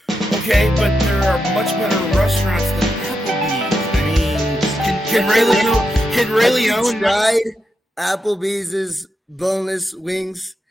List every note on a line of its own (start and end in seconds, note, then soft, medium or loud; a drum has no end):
0.09 snare medium
0.20 snare medium
0.31 snare medium
0.54 1.29 C2 medium
0.54 1.68 C3 medium
0.54 0.77 C3 medium
0.54 0.76 E3 medium
0.54 0.75 G3 medium
0.54 0.75 C4 medium
0.54 0.74 E4 medium
0.54 0.73 C5 medium
0.54 0.78 C5 medium
0.54 kick loud
0.54 closed hi-hat medium
0.74 1.22 G3 medium
0.74 0.97 G3 soft
0.74 0.97 C4 soft
0.74 0.98 E4 soft
0.74 0.98 C5 medium
0.74 1.24 E5 loud
0.74 closed hi-hat medium
0.98 2.13 E3 medium
0.98 1.21 G3 medium
0.98 1.22 C4 medium
0.98 1.22 E4 medium
0.98 1.22 C5 medium
0.98 snare loud
0.98 closed hi-hat medium
1.21 2.57 G3 medium
1.21 1.44 C4 soft
1.21 1.45 E4 soft
1.21 1.45 C5 soft
1.21 1.43 G5 medium
1.21 closed hi-hat medium
1.25 1.44 G3 soft
1.44 1.90 C3 medium
1.44 1.90 E3 medium
1.44 1.88 G3 medium
1.44 1.88 C4 medium
1.44 1.89 E4 medium
1.44 1.89 C5 medium
1.44 1.68 F#5 loud
1.44 closed hi-hat medium
1.66 3.49 G4 medium
1.66 2.14 E5 medium
1.66 closed hi-hat medium
1.88 2.12 G3 medium
1.88 2.12 C4 medium
1.88 2.13 E4 medium
1.88 2.12 E4 medium
1.88 2.11 C5 medium
1.88 snare loud
1.88 closed hi-hat medium
2.11 2.88 G1 medium
2.11 2.34 G2 medium
2.11 2.79 G3 medium
2.11 2.60 D4 medium
2.11 2.58 G4 medium
2.11 2.57 B4 medium
2.11 2.54 D5 medium
2.11 kick medium
2.11 closed hi-hat medium
2.35 3.49 G2 medium
2.35 closed hi-hat medium
2.55 3.03 B3 medium
2.55 2.80 G4 soft
2.55 2.81 B4 medium
2.55 3.43 D5 medium
2.55 closed hi-hat medium
2.60 2.79 D4 soft
2.80 3.03 G3 soft
2.80 4.16 G3 medium
2.80 3.03 D4 medium
2.80 3.02 G4 medium
2.80 3.01 B4 medium
2.80 snare loud
2.80 closed hi-hat medium
3.02 3.93 B3 medium
3.02 3.24 D4 soft
3.02 3.25 G4 soft
3.02 3.25 B4 soft
3.02 closed hi-hat medium
3.25 3.69 G3 medium
3.25 3.70 D4 medium
3.25 3.71 D4 medium
3.25 3.71 G4 medium
3.25 3.70 B4 medium
3.25 3.39 G5 medium
3.25 closed hi-hat medium
3.41 3.51 A5 medium
3.48 5.29 G4 medium
3.48 3.61 G5 medium
3.48 closed hi-hat medium
3.61 3.72 E5 medium
3.69 3.93 G3 medium
3.69 3.94 D4 medium
3.69 5.06 D4 medium
3.69 3.93 G4 medium
3.69 3.91 B4 medium
3.69 3.94 D5 medium
3.69 snare loud
3.69 closed hi-hat medium
3.93 4.12 G1 medium
3.93 4.17 B3 medium
3.93 4.15 D4 soft
3.93 4.15 G4 soft
3.93 4.16 B4 medium
3.93 4.17 D5 medium
3.93 kick medium
3.93 closed hi-hat medium
4.14 4.91 D2 loud
4.14 4.38 D3 medium
4.14 4.61 D3 medium
4.14 4.39 G3 medium
4.14 7.70 D4 medium
4.14 4.39 D4 medium
4.14 7.70 G4 medium
4.14 4.38 G4 medium
4.14 7.71 A4 medium
4.14 4.37 A4 medium
4.14 4.38 D5 medium
4.14 kick loud
4.14 closed hi-hat loud
4.14 tambourine soft
4.35 4.60 G4 soft
4.35 4.60 A4 medium
4.35 4.79 E5 medium
4.35 closed hi-hat medium
4.35 tambourine medium
4.40 4.85 G3 medium
4.40 4.59 D4 soft
4.60 5.97 D3 medium
4.60 5.05 G3 medium
4.60 5.04 D4 soft
4.60 5.05 G4 medium
4.60 5.05 A4 medium
4.60 snare loud
4.60 closed hi-hat medium
4.60 tambourine medium
4.80 5.23 G5 loud
4.84 5.75 G3 medium
4.84 closed hi-hat medium
5.04 5.93 D3 medium
5.04 5.50 G3 medium
5.04 5.51 D4 medium
5.04 5.51 G4 medium
5.04 5.52 A4 medium
5.04 closed hi-hat medium
5.04 tambourine medium
5.28 6.41 A4 medium
5.28 closed hi-hat medium
5.28 tambourine medium
5.50 5.93 G3 medium
5.50 5.94 D4 medium
5.50 6.64 D4 medium
5.50 5.94 G4 medium
5.50 5.94 A4 medium
5.50 5.71 A5 loud
5.50 snare loud
5.50 closed hi-hat loud
5.50 tambourine medium
5.71 6.47 D3 medium
5.71 7.25 G5 loud
5.71 kick medium
5.71 closed hi-hat medium
5.71 tambourine medium
5.75 6.19 G3 medium
5.93 6.17 D3 medium
5.93 6.17 G3 medium
5.93 6.17 D4 medium
5.93 6.17 G4 medium
5.93 6.16 A4 medium
5.93 kick loud
5.93 closed hi-hat loud
5.97 6.41 D3 medium
6.17 6.64 G3 medium
6.17 6.39 D4 medium
6.17 6.40 G4 medium
6.17 6.40 A4 soft
6.17 closed hi-hat medium
6.17 tambourine medium
6.39 7.53 D3 medium
6.39 6.85 G3 medium
6.39 6.85 D4 medium
6.39 6.86 G4 medium
6.39 6.85 A4 medium
6.39 6.63 B4 loud
6.39 snare loud
6.39 closed hi-hat medium
6.39 tambourine medium
6.62 7.52 G3 medium
6.62 7.29 D5 medium
6.62 closed hi-hat medium
6.62 tambourine soft
6.84 7.30 D3 medium
6.84 7.28 G3 loud
6.84 7.28 D4 medium
6.84 7.30 D4 medium
6.84 7.29 G4 medium
6.84 7.30 A4 medium
6.84 closed hi-hat medium
6.84 tambourine medium
7.07 7.27 F#2 medium
7.07 7.75 A4 medium
7.07 closed hi-hat medium
7.07 tambourine medium
7.28 7.49 E2 medium
7.28 7.74 G3 medium
7.28 7.74 D4 medium
7.28 7.75 D4 medium
7.28 7.75 G4 medium
7.28 7.75 A4 medium
7.28 snare loud
7.28 closed hi-hat loud
7.28 tambourine medium
7.33 7.53 A4 medium
7.52 7.72 D2 medium
7.52 7.75 G3 medium
7.52 kick medium
7.52 closed hi-hat medium
7.52 tambourine medium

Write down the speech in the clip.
Okay, but there are much better restaurants than Applebee's. I mean, can can Ray Leone can Ray Have you Leone not- tried Applebee's boneless wings?